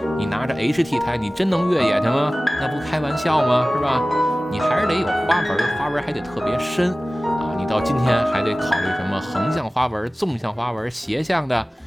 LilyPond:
<<
  \new Staff \with { instrumentName = "Grand piano" } { \time 6/8 \key gis \minor \tempo 4. = 76 ais'4. <ais' ais''>4 <cis'' cis'''>8 | <dis'' dis'''>8 <e'' e'''>8 fis'''16 gis'''16 <fis'' fis'''>4 <e'' e'''>8 | <dis'' dis'''>8 <cis'' cis'''>8 <b' b''>8 <b' b''>4 <dis'' dis'''>8 | <e'' e'''>8 <fis'' fis'''>8 gis'''16 ais'''16 <aes'' aes'''>4. |
<dis'' dis'''>4. <ais' ais''>4 <cis'' cis'''>8 | <dis'' dis'''>8 <e'' e'''>8 fis'''16 gis'''16 <fis'' fis'''>4 <e'' e'''>8 | }
  \new Staff \with { instrumentName = "Grand piano" } { \time 6/8 \key gis \minor <dis, dis ais g'>2. | gis,,16 dis'16 gis'16 dis16 b16 gis'16 dis16 b16 dis16 b16 dis'16 gis'16 | b,,16 dis'16 gis'16 dis16 b16 gis'16 dis16 b16 dis16 b16 dis'16 gis'16 | cis,16 e'16 gis'16 e16 gis16 gis'16 d,16 f'16 aes'16 f16 b16 aes'16 |
dis,16 dis'16 gis'16 dis16 ais16 gis'16 dis,16 dis'16 g'16 dis16 ais16 g'16 | gis,,16 dis'16 gis'16 dis16 b16 gis'16 dis16 b16 dis16 b16 dis'16 gis'16 | }
>>